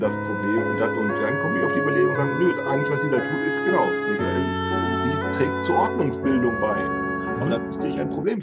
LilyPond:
<<
  \new Staff \with { instrumentName = "Oboe" } { \time 4/4 \key cis \phrygian \tempo 4 = 58 b'4 cis''4 b'4 gis'4 | a'4 b'8. r16 cis''4. r8 | }
  \new Staff \with { instrumentName = "Grand piano" } { \time 4/4 \key cis \phrygian gis,8 <gis cis' eis'>8 <gis cis' eis'>8 <gis cis' eis'>8 cis8 <gis cis' eis'>8 <gis cis' eis'>8 <gis cis' eis'>8 | fis,8 <a cis' fis'>8 <a cis' fis'>8 <a cis' fis'>8 cis,8 <a cis' fis'>8 <a cis' fis'>8 <a cis' fis'>8 | }
>>